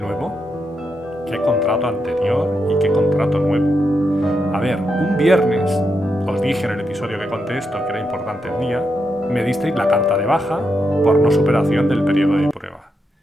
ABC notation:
X:1
M:3/4
L:1/16
Q:1/4=86
K:Em
V:1 name="Harp"
B4 e3 d c3 B | B2 A2 B8 | ^d4 g3 f e4 | B4 c ^d e f d e d c |
B4 e3 d c3 B | B2 A2 B8 |]
V:2 name="Harp"
(3[E,,B,EG]2 B,,2 E,2 (3B,2 G2 E2 (3G2 B,2 B,,2 | (3G,,2 G,2 D,2 (3B,2 G2 D2 (3G2 B,2 G,2 | (3F,,2 ^D,2 F,2 (3B,2 A2 F2 (3G,,2 E,2 [B,G]2 | (3B,,2 E,2 B,2 (3G2 E2 G2 (3B,,2 B,2 [B,F]2 |
(3E,,2 B,,2 G,2 (3B,2 E2 G2 (3E2 B,2 B,,2 | (3G,,2 D,2 G,2 (3B,2 D2 G2 (3D2 B,2 D,2 |]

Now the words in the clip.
nuevo qué contrato anterior y qué contrato nuevo. A ver, un viernes, os dije en el episodio que conté esto que era importante el día, me disteis la carta de baja por no superación del periodo de prueba.